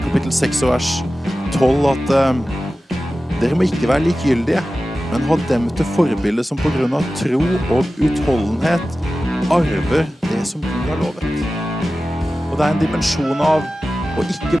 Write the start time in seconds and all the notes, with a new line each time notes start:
0.02 E1 E2, kick, open hi-hat
0.24 E1 E2
0.43 D2 D3, snare, open hi-hat
0.63 E1 E2, kick
0.84 open hi-hat
1.04 E1 E2
1.25 G1 G2, snare, open hi-hat
1.44 A1 A2, kick
1.65 E1 E2, kick, open hi-hat
1.87 D2 D3
2.07 E1 E2, snare, open hi-hat
2.29 E1 E2
2.48 G1 G2, kick, open hi-hat
2.71 muted overdriven electric guitar stroke, muted picked electric bass stroke
2.90 E1 E2, snare, open hi-hat
3.12 E1 E2
3.30 E1 E2, kick, open hi-hat
3.52 E1 E2
3.72 D2 D3, snare, open hi-hat
3.92 E1 E2, kick
4.14 open hi-hat
4.32 E1 E2
4.54 G1 G2, snare, open hi-hat
4.74 A1 A2, kick
4.95 E1 E2, kick, open hi-hat
5.16 D2 D3
5.35 E1 E2, snare, open hi-hat
5.57 E1 E2
5.76 G1 G2, kick, open hi-hat
6.17 kick, crash
6.57 E1 E2, kick, crash
6.79 muted picked electric bass stroke, muted overdriven electric guitar stroke
6.99 G1 G2, snare, open hi-hat
7.21 muted picked electric bass stroke, muted overdriven electric guitar stroke
7.39 B1 B2, kick, open hi-hat
7.61 E1 E2, kick
7.80 muted picked electric bass stroke, muted overdriven electric guitar stroke, snare, open hi-hat
8.01 D2 D3, kick
8.22 E1 E2, kick, open hi-hat
8.42 E1 E2
8.61 A1 A2, snare, open hi-hat
8.82 E1 E2
9.02 E1 E2, kick, open hi-hat
9.22 B1 B2, kick
9.42 snare, open hi-hat
9.63 D2 D3, kick
9.83 E1 E2, kick, open hi-hat
10.02 muted picked electric bass stroke, muted overdriven electric guitar stroke
10.22 G1 G2, snare, open hi-hat
10.44 muted picked electric bass stroke, muted overdriven electric guitar stroke
10.62 B1 B2, kick, open hi-hat
10.82 E1 E2, kick
11.01 muted picked electric bass stroke, muted overdriven electric guitar stroke, snare, open hi-hat
11.22 D2 D3, kick
11.41 A1 A2, kick, open hi-hat
11.80 E1 E2, snare, open hi-hat
12.21 kick, open hi-hat
12.61 G1 G2, snare
12.71 high tom
12.80 A1 A2, mid tom
12.91 floor tom
13.01 E1 E2, kick, crash
13.21 E5, muted picked electric bass stroke, muted overdriven electric guitar stroke
13.41 G1 G2, snare, open hi-hat
13.47 G5
13.62 muted picked electric bass stroke, muted overdriven electric guitar stroke
13.83 B1 B2 B5, kick, open hi-hat
14.02 E1 E2 G5, kick
14.21 muted picked electric bass stroke, muted overdriven electric guitar stroke, snare, open hi-hat
14.42 D2 D3 E5, kick